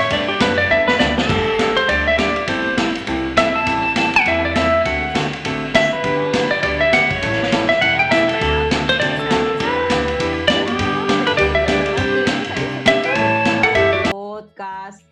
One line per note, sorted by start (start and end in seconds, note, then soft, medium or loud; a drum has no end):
0.00 0.10 A2 loud
0.00 0.11 C#5 medium
0.10 0.40 G2 medium
0.10 0.30 G3 medium
0.10 0.30 B3 medium
0.10 0.31 D4 medium
0.10 0.31 A4 medium
0.10 0.30 D5 medium
0.10 kick soft
0.10 ride medium
0.29 0.40 G4 medium
0.40 0.69 F#2 loud
0.40 0.51 G3 medium
0.40 0.51 B3 medium
0.40 0.52 D4 medium
0.40 0.52 A4 medium
0.40 0.59 B4 medium
0.40 kick soft
0.40 snare medium
0.40 hi-hat pedal medium
0.40 ride medium
0.58 0.70 D5 loud
0.70 0.99 E2 medium
0.70 0.90 G3 medium
0.70 0.90 B3 medium
0.70 0.90 D4 medium
0.70 0.90 A4 medium
0.70 0.88 E5 loud
0.88 0.95 B4 loud
0.88 snare medium
0.99 1.29 D2 loud
0.99 1.11 G3 medium
0.99 1.11 B3 medium
0.99 1.11 D4 medium
0.99 1.11 A4 medium
0.99 1.18 D5 loud
0.99 snare medium
0.99 hi-hat pedal medium
1.18 1.79 A4 medium
1.18 snare medium
1.29 1.77 G1 medium
1.29 1.49 G3 medium
1.29 1.50 A3 medium
1.29 1.50 D4 medium
1.29 1.50 G4 medium
1.29 kick medium
1.29 crash medium
1.59 1.70 G3 medium
1.59 1.70 A3 medium
1.59 1.70 D4 medium
1.59 1.70 G4 medium
1.59 kick soft
1.59 snare medium
1.59 hi-hat pedal medium
1.59 ride medium
1.77 1.89 C5 medium
1.77 ride soft
1.88 2.36 D2 medium
1.88 2.08 G3 medium
1.88 2.09 A3 medium
1.88 2.09 D4 medium
1.88 2.09 G4 medium
1.88 2.07 D5 loud
1.88 kick soft
1.88 ride medium
2.08 2.18 E5 medium
2.18 2.29 G3 medium
2.18 2.29 A3 medium
2.18 2.29 D4 medium
2.18 2.29 G4 medium
2.18 2.48 D5 loud
2.18 kick soft
2.18 snare medium
2.18 hi-hat pedal medium
2.18 ride medium
2.36 ride soft
2.47 2.95 G1 medium
2.47 2.67 G3 medium
2.47 2.68 C4 medium
2.47 2.68 E4 medium
2.47 2.68 A4 medium
2.47 2.76 C5 medium
2.47 kick soft
2.47 ride medium
2.77 2.88 G3 medium
2.77 2.88 C4 medium
2.77 2.89 E4 medium
2.77 2.89 A4 medium
2.77 kick soft
2.77 snare medium
2.77 hi-hat pedal medium
2.77 ride medium
2.95 ride soft
3.07 3.55 C2 medium
3.07 3.27 G3 medium
3.07 3.27 C4 medium
3.07 3.27 E4 medium
3.07 3.27 A4 medium
3.07 kick soft
3.07 ride medium
3.37 3.48 G3 medium
3.37 3.48 C4 medium
3.37 3.48 E4 medium
3.37 3.49 A4 medium
3.37 3.54 E5 loud
3.37 kick soft
3.37 snare medium
3.37 hi-hat pedal medium
3.37 ride medium
3.56 4.16 A5 loud
3.66 4.14 A1 medium
3.66 3.86 E3 medium
3.66 3.86 G3 medium
3.66 3.87 C4 medium
3.66 3.87 E4 medium
3.66 3.87 A4 medium
3.66 kick soft
3.66 ride medium
3.96 4.07 E3 medium
3.96 4.07 G3 medium
3.96 4.07 C4 medium
3.96 4.07 E4 medium
3.96 4.08 A4 medium
3.96 kick soft
3.96 snare medium
3.96 hi-hat pedal medium
3.96 ride medium
4.13 4.27 F#5 loud
4.13 ride soft
4.26 4.73 E2 medium
4.26 4.46 E3 medium
4.26 4.46 G3 medium
4.26 4.46 C4 medium
4.26 4.46 E4 medium
4.26 4.46 A4 medium
4.26 4.45 E5 medium
4.26 kick soft
4.26 ride medium
4.45 4.56 D5 medium
4.55 4.66 E3 medium
4.55 4.66 G3 medium
4.55 4.67 C4 medium
4.55 4.67 E4 medium
4.55 4.67 A4 medium
4.55 4.86 E5 loud
4.55 kick soft
4.55 snare medium
4.55 hi-hat pedal medium
4.55 ride medium
4.85 5.33 D2 medium
4.85 5.05 D3 soft
4.85 5.05 A3 medium
4.85 5.05 C4 medium
4.85 5.05 F#4 medium
4.85 5.05 A4 soft
4.85 5.13 F#5 medium
4.85 kick soft
4.85 ride medium
5.14 5.25 D3 medium
5.14 5.26 A3 medium
5.14 5.26 C4 medium
5.14 5.26 F#4 medium
5.14 5.26 A4 medium
5.14 kick soft
5.14 snare medium
5.14 hi-hat pedal medium
5.14 ride medium
5.33 ride soft
5.44 5.92 A1 medium
5.44 5.64 D3 medium
5.44 5.64 A3 medium
5.44 5.65 C4 medium
5.44 5.65 F#4 medium
5.44 5.65 A4 medium
5.44 kick soft
5.44 ride medium
5.74 5.85 D3 medium
5.74 5.85 A3 medium
5.74 5.85 C4 medium
5.74 5.86 F#4 medium
5.74 5.86 A4 medium
5.74 5.93 E5 medium
5.74 kick soft
5.74 snare medium
5.74 hi-hat pedal medium
5.74 ride medium
5.93 6.54 B4 medium
6.04 6.51 G1 medium
6.04 6.24 D3 medium
6.04 6.24 F#3 soft
6.04 6.24 B3 soft
6.04 6.24 D4 medium
6.04 6.24 G4 medium
6.04 kick soft
6.04 ride medium
6.33 6.44 D3 medium
6.33 6.44 F#3 medium
6.33 6.45 B3 medium
6.33 6.45 D4 medium
6.33 6.45 G4 medium
6.33 kick soft
6.33 snare medium
6.33 hi-hat pedal medium
6.33 ride medium
6.51 6.62 D5 medium
6.63 7.11 D2 medium
6.63 6.83 D3 medium
6.63 6.83 F#3 medium
6.63 6.83 B3 medium
6.63 6.83 D4 medium
6.63 6.83 G4 medium
6.63 6.80 D5 medium
6.63 kick soft
6.63 ride medium
6.81 6.93 E5 medium
6.92 7.04 D3 medium
6.92 7.04 F#3 medium
6.92 7.04 B3 medium
6.92 7.04 D4 medium
6.92 7.04 G4 medium
6.92 7.12 F#5 loud
6.92 kick soft
6.92 snare medium
6.92 hi-hat pedal medium
6.92 ride medium
7.10 7.66 C#5 medium
7.10 kick medium
7.10 ride soft
7.22 7.70 A1 medium
7.22 7.42 E3 soft
7.22 7.42 G3 medium
7.22 7.42 C#4 soft
7.22 7.43 E4 medium
7.22 7.43 A4 medium
7.22 kick soft
7.22 ride medium
7.33 snare soft
7.43 snare soft
7.52 7.63 E3 medium
7.52 7.63 G3 medium
7.52 7.63 C#4 medium
7.52 7.64 E4 medium
7.52 7.64 A4 medium
7.52 kick soft
7.52 snare medium
7.52 hi-hat pedal medium
7.52 ride medium
7.69 7.81 E5 medium
7.69 snare soft
7.81 8.30 E1 medium
7.81 8.02 E3 medium
7.81 8.02 G3 medium
7.81 8.02 C#4 medium
7.81 8.02 E4 medium
7.81 8.02 A4 medium
7.81 7.99 F#5 medium
7.81 kick soft
7.81 ride medium
7.99 8.12 G5 medium
8.11 8.22 E3 medium
8.11 8.23 G3 medium
8.11 8.23 C#4 medium
8.11 8.23 E4 medium
8.11 8.23 A4 medium
8.11 8.30 E5 loud
8.11 kick soft
8.11 snare medium
8.11 hi-hat pedal medium
8.11 ride medium
8.28 8.68 A4 loud
8.28 ride medium
8.41 8.89 D2 medium
8.41 8.61 D3 medium
8.41 8.61 A3 medium
8.41 8.61 C4 soft
8.41 8.61 F#4 medium
8.41 8.61 A4 medium
8.41 kick soft
8.41 ride medium
8.71 8.82 D3 medium
8.71 8.82 A3 medium
8.71 8.82 C4 medium
8.71 8.83 F#4 medium
8.71 8.83 A4 medium
8.71 kick soft
8.71 snare medium
8.71 hi-hat pedal medium
8.71 ride medium
8.89 8.99 C5 medium
8.89 ride soft
9.00 9.26 C2 medium
9.00 9.21 D3 medium
9.00 9.21 A3 medium
9.00 9.21 C4 medium
9.00 9.21 F#4 medium
9.00 9.21 A4 medium
9.00 9.17 D5 medium
9.00 kick soft
9.00 ride medium
9.19 9.58 A4 medium
9.30 9.56 D2 medium
9.30 9.41 D3 medium
9.30 9.41 A3 medium
9.30 9.42 C4 medium
9.30 9.42 F#4 medium
9.30 9.42 A4 medium
9.30 kick soft
9.30 snare medium
9.30 hi-hat pedal medium
9.30 ride medium
9.60 9.84 E2 medium
9.60 9.80 E3 medium
9.60 9.80 B3 soft
9.60 9.80 D4 medium
9.60 9.80 G4 medium
9.60 10.47 B4 medium
9.60 kick soft
9.60 ride medium
9.90 10.15 D2 medium
9.90 10.01 E3 medium
9.90 10.01 B3 medium
9.90 10.01 D4 medium
9.90 10.01 G4 medium
9.90 kick soft
9.90 snare medium
9.90 hi-hat pedal medium
9.90 ride medium
10.08 ride soft
10.20 10.45 E2 medium
10.20 10.39 E3 medium
10.20 10.40 B3 medium
10.20 10.40 D4 medium
10.20 10.40 G4 medium
10.20 kick soft
10.20 ride medium
10.48 10.74 F#2 medium
10.48 10.60 E3 medium
10.48 10.61 B3 medium
10.48 10.61 D4 medium
10.48 10.65 G4 medium
10.48 10.61 G4 medium
10.48 10.67 D5 loud
10.48 kick soft
10.48 snare medium
10.48 hi-hat pedal medium
10.48 ride medium
10.66 11.22 B3 medium
10.66 11.28 G4 medium
10.66 ride soft
10.79 11.26 G2 medium
10.79 10.98 D3 soft
10.79 10.99 G3 medium
10.79 10.99 B3 medium
10.79 10.99 D4 medium
10.79 10.99 G4 soft
10.79 kick soft
10.79 ride medium
11.08 11.19 D3 medium
11.08 11.19 G3 medium
11.08 11.20 B3 medium
11.08 11.20 D4 medium
11.08 11.20 G4 medium
11.08 kick soft
11.08 snare medium
11.08 hi-hat pedal medium
11.08 ride medium
11.27 11.32 D4 medium
11.27 11.32 B4 medium
11.27 ride soft
11.37 11.86 D2 medium
11.37 11.58 D3 medium
11.37 11.58 G3 medium
11.37 11.58 B3 medium
11.37 11.58 D4 medium
11.37 11.46 G4 medium
11.37 11.59 G4 medium
11.37 11.42 D5 medium
11.37 kick soft
11.37 ride medium
11.55 11.66 G4 medium
11.55 11.66 E5 medium
11.66 11.78 D3 medium
11.66 11.79 G3 medium
11.66 11.79 B3 medium
11.66 11.79 D4 medium
11.66 11.95 G4 medium
11.66 11.79 G4 medium
11.66 11.98 D5 medium
11.66 kick soft
11.66 snare medium
11.66 hi-hat pedal soft
11.66 ride medium
11.86 ride soft
11.97 12.45 G2 medium
11.97 12.17 C3 soft
11.97 12.17 G3 medium
11.97 12.17 C4 medium
11.97 12.17 D4 medium
11.97 12.25 G4 medium
11.97 12.17 G4 medium
11.97 12.25 C5 medium
11.97 kick soft
11.97 ride medium
12.26 12.38 C3 medium
12.26 12.38 G3 medium
12.26 12.38 C4 medium
12.26 12.38 D4 medium
12.26 12.38 G4 medium
12.26 kick soft
12.26 snare medium
12.26 hi-hat pedal medium
12.26 ride medium
12.44 ride soft
12.55 12.76 C3 medium
12.55 13.04 C3 medium
12.55 12.76 G3 medium
12.55 12.76 C4 medium
12.55 12.76 D4 medium
12.55 12.76 G4 medium
12.55 kick soft
12.55 ride medium
12.85 12.97 C3 medium
12.85 12.97 G3 medium
12.85 12.97 C4 medium
12.85 12.97 D4 medium
12.85 12.97 G4 medium
12.85 13.04 G4 medium
12.85 13.05 E5 loud
12.85 kick soft
12.85 snare medium
12.85 hi-hat pedal medium
12.85 ride medium
13.03 13.60 C#5 medium
13.03 13.63 A5 loud
13.03 ride medium
13.15 13.63 A2 medium
13.15 13.35 E3 medium
13.15 13.35 G3 medium
13.15 13.35 C#4 medium
13.15 13.35 E4 medium
13.15 13.36 A4 medium
13.15 kick soft
13.15 ride medium
13.45 13.56 E3 medium
13.45 13.56 G3 medium
13.45 13.57 C#4 medium
13.45 13.57 E4 medium
13.45 13.57 A4 medium
13.45 kick soft
13.45 snare medium
13.45 hi-hat pedal medium
13.45 ride medium
13.63 13.77 A4 medium
13.63 13.68 F#5 medium
13.63 ride soft
13.75 14.00 F#2 medium
13.75 13.95 E3 medium
13.75 13.95 G3 medium
13.75 13.95 C#4 medium
13.75 13.95 E4 medium
13.75 13.95 G4 medium
13.75 13.95 A4 medium
13.75 13.92 E5 medium
13.75 kick soft
13.75 ride medium
13.93 14.08 F#4 medium
13.93 14.03 D5 medium
14.04 14.12 E2 medium
14.04 14.12 E3 medium
14.04 14.12 G3 medium
14.04 14.12 C#4 medium
14.04 14.12 E4 medium
14.04 14.12 G4 medium
14.04 14.12 A4 medium
14.04 14.12 E5 loud
14.04 kick soft
14.04 snare medium
14.04 hi-hat pedal medium
14.04 ride medium